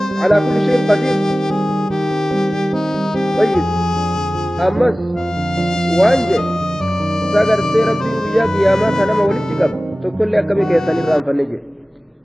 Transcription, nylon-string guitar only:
Already playing: C4
0.11 G3
0.31 D#3
0.51 G3
0.72 G3 C4
0.90 C4
1.10 G3
1.30 C4
1.50 G3 C4
1.70 G3
1.90 D#3
2.11 C4
2.30 G3 C4
2.52 G3
2.73 C4
2.94 G3
3.14 G3 C4
3.35 C4
3.54 F2
3.75 F3
3.96 F3 D4
4.15 D3
4.35 F3
4.57 D3
4.76 F3 D4
4.98 F3
5.16 F2
5.36 D3
5.57 F3 D4
5.77 F3
5.97 D3
6.18 F3
6.38 F3 D4
6.60 D3
6.80 F#2
6.99 D#3
7.22 D#3 C4
7.42 C3
7.62 D#3
7.83 C3
8.02 D#3 C4
8.25 D#3
8.44 F#2
8.66 C3
8.86 D#3 C4
9.07 D#3
9.28 C3
9.50 D#3
9.72 D#3 C4
9.92 C3
10.13 F#2
10.35 D#3
10.56 D#3 C4
10.78 C3
10.99 D#3

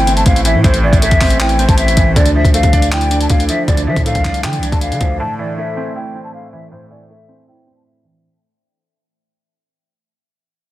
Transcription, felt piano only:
Already playing: A2 E3 A3 C4 E4
0.07 C4
0.45 E3
0.64 A2
0.83 E3
1.02 A3
1.21 C4
1.40 E4
1.59 C4
1.97 E3
2.16 D3
2.35 F3
2.54 A3
2.73 D4
2.92 E4
3.11 D4
3.49 F3
3.68 D3
3.87 F3
4.06 A3
4.25 D4
4.44 E3
4.63 D4
5.01 F3
5.20 A2
5.39 E3
5.58 A3
5.77 C4
5.96 E4
6.15 C4
6.53 E3
6.72 A2
6.91 E3
7.10 A3
7.29 C4
7.48 E4
7.67 C4
8.05 E3

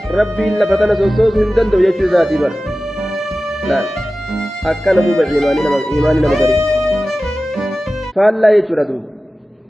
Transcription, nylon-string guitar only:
0.36 G#3 C4 D#4
1.02 G#3 C4 D#4
1.65 G3 B3 D4
2.33 G3 B3 D4
2.97 G3 B3 D4
3.63 G3 B3 D4
4.28 G#3 C4 D#4
4.94 G#3 C4 F4
5.58 G3 B3 D4
6.25 G3 B3 F4
6.91 G3 B3 D4
7.55 G3 B3 D4

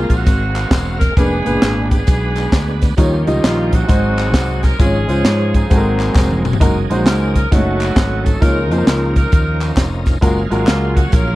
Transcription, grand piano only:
Already playing: A#3 F4 G#4 A#4
1.17 A#3 D4 G#4 B4
1.45 A#2 D4 G#4 B4
2.97 D#3 G3 D#4 F4 C#5
3.27 G3 D#4 F4 D#5
3.88 G#2 G#3 D#4 F#4 C5
4.79 G#2 G#3 C#4 F4 C#5
5.08 G#3 C#4 F4 C5
5.70 G#2 G#3 C4 F#4 A4
5.77 A#4
6.60 G#3 D#4 F#4 A#4
6.90 G#3 D#4 F#4 C5
7.51 G#3 D#4 F#4 C#5
7.57 A3
8.41 C#3 A#3 D#4 F4 C#5
8.70 A#3 D#4 F4 G#4
8.78 A#4
10.21 G#3 F4 F#4 A#4
10.50 G#3 F4 F#4 A#4

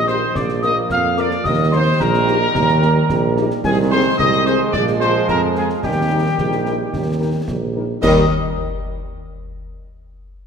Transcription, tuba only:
Already playing: A#1
0.35 A#1
0.91 F2
1.45 D#2
2.00 A#1
2.55 D#2
3.10 A#1
3.64 C2
4.19 C2
4.74 A#1
5.28 F2
5.84 D#2
6.38 A#1
6.93 D#2
7.48 A#1
8.03 D#2

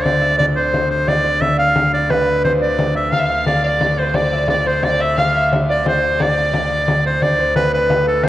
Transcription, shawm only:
0.05 D5
0.38 D5
0.56 C5
0.90 C5
1.08 D5
1.41 E5
1.59 F5
1.94 D5
2.11 B4
2.44 C5
2.62 D5
2.96 E5
3.13 F5
3.47 D5
3.65 D5
3.98 C5
4.15 D5
4.49 D5
4.67 C5
4.84 D5
5.01 E5
5.18 F5
5.70 D5
5.88 C5
6.22 D5
7.06 C5
7.23 D5
7.56 B4
7.74 B4
8.08 A4
8.24 C5

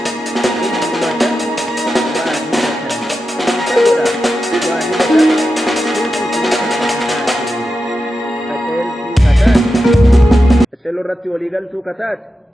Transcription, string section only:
Already playing: A#3 C#4 G#4
0.06 D#4
3.09 A#3 F#4 G#4
6.14 F4
9.17 A#3 C#4 F4 G#4

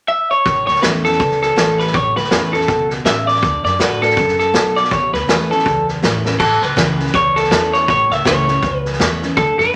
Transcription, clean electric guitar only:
0.08 E5
0.31 C#5
0.67 C#5
0.82 B4
1.05 A4
1.43 A4
1.80 B4
1.95 C#5
2.17 B4
2.53 A4
3.06 E5
3.27 D5
3.65 D5
3.80 B4
4.02 A4
4.39 A4
4.76 D5
4.92 C#5
5.14 B4
5.51 A4
6.40 A4
6.63 B4
7.15 C#5
7.36 A4
7.73 C#5
7.90 C#5
8.12 E5
8.27 C#5
8.78 B4
9.37 A4
9.59 B4

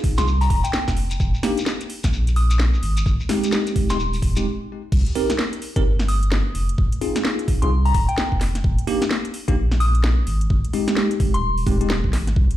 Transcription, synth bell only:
0.18 C6
0.41 A#5
0.50 A#5
0.64 G5
2.36 D#6
3.90 C6
6.09 D#6
7.62 C6
7.85 A#5
7.94 A#5
8.09 G5
9.80 D#6
11.34 C6

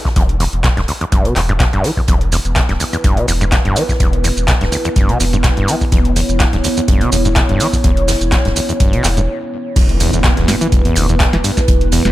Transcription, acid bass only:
0.05 E2
0.16 E2
0.40 E2
0.64 B2
0.77 G2
0.88 D2
1.01 E2
1.12 G2
1.25 B2
1.36 E2
1.49 G2
1.60 B2
1.73 G2
1.84 E3
1.97 E2
2.08 E2
2.32 E2
2.56 B2
2.69 G2
2.80 D2
2.93 E2
3.04 G2
3.17 B2
3.28 E2
3.41 G2
3.52 B2
3.65 G2
3.76 E3
3.89 E2
4.00 E2
4.24 E2
4.48 B2
4.61 G2
4.72 D2
4.85 E2
4.96 G2
5.09 B2
5.20 E2
5.33 G2
5.44 B2
5.57 G2
5.68 E3
5.81 E2
5.92 E2
6.16 E2
6.40 B2
6.53 G2
6.64 D2
6.77 E2
6.88 G2
7.01 B2
7.12 E2
7.25 G2
7.36 B2
7.49 G2
7.60 E3
7.73 E2
7.84 E2
8.08 E2
8.32 B2
8.45 G2
8.56 D2
8.69 E2
8.80 G2
8.93 B2
9.04 E2
9.17 G2
10.00 E2
10.13 E2
10.24 E2
10.37 E2
10.48 G2
10.61 E3
10.72 E1
10.85 E2
10.96 D2
11.09 E2
11.20 E2
11.33 E3
11.44 G2
11.57 E2
11.92 E2
12.05 E2

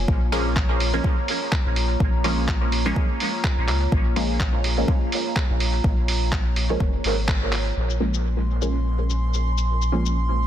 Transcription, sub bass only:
0.08 A#1
1.66 A#1
2.00 A#1
3.58 A#1
3.68 C#2
3.92 A#1
5.50 A#1
5.84 A#1
6.80 F1
7.04 G#1
7.76 A#1

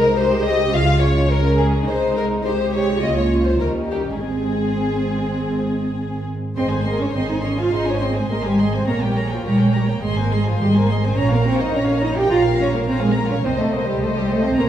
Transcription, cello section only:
Already playing: D#4
0.16 G4
0.73 F4
1.31 C#4
1.88 D#4
2.45 G4
3.02 F4
3.60 D#4
4.19 C4
6.57 C4
6.72 G#3
6.85 A#3
7.00 C#4
7.15 C4
7.30 D#4
7.44 C#4
7.59 F4
7.73 D#4
7.88 C#4
8.03 C4
8.18 G#3
8.32 A#3
8.45 G3
8.60 G#3
8.75 C4
8.88 A#3
9.04 G3
9.17 G#3
9.33 F3
9.46 G3
9.62 G#3
9.76 G3
9.90 A#3
10.04 G#3
10.18 A#3
10.33 G#3
10.47 F3
10.61 G3
10.75 A#3
10.90 G#3
11.04 C4
11.18 C#4
11.32 A#3
11.46 C4
11.61 D#4
11.75 C#4
12.03 D#4
12.17 G4
12.31 F4
12.59 C#4
12.74 A#3
12.87 C4
13.01 G#3
13.16 A#3
13.30 C#4
13.44 C4
13.58 A3
13.72 A#3
13.86 G3
14.00 A3
14.15 G3
14.29 A3
14.44 C4
14.58 A#3

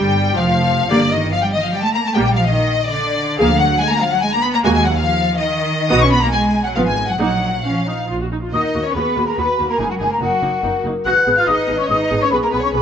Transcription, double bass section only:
Already playing: G1
0.38 F1
0.90 G1
2.15 A#1
3.40 D2
4.64 D#2
5.91 B1
6.75 G#1
7.20 A#1
8.09 A#1
8.53 D#2
8.74 D#2
8.95 D#2
9.17 D#2
9.38 D#2
9.59 D#2
9.80 F#1
10.01 F#1
10.21 F#1
10.43 F#1
10.64 F#1
10.84 F#1
11.05 G#1
11.26 G#1
11.48 G#1
11.69 G#1
11.90 G#1
12.11 G#1
12.32 B1
12.53 B1
12.73 B1

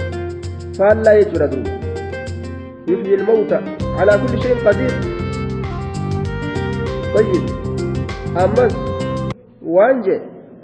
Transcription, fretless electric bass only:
3.80 C2
4.11 C2
4.72 C2
5.19 C2
5.94 G1
6.55 C2
7.17 C2
7.64 C2
8.25 G1
8.39 C2
8.56 A#1
8.70 C2
9.00 C2

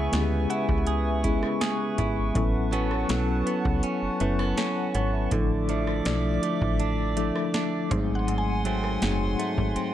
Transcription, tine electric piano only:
Already playing: G#3 B3 C#4 E4 G#4
0.12 G#3 B3 C#4 E4 G4
0.21 G#4
1.23 G#3 B3 C#4 E4 G#4
2.34 F#3 B3 C#4 E4 A4
3.08 F#3 B3 C#4 E4 A4
4.20 F#3 B3 C#4 E4 B4
4.58 A4
4.76 B4
4.95 C#5
5.13 E5
5.31 F3 A3 D4 E4 A4
6.05 F3 A3 D4 E4 A4
7.16 F3 A3 D4 E4 A4
7.90 F#3 A3 C4 D#4 G#4
9.01 F#3 A3 C4 D#4 G#4

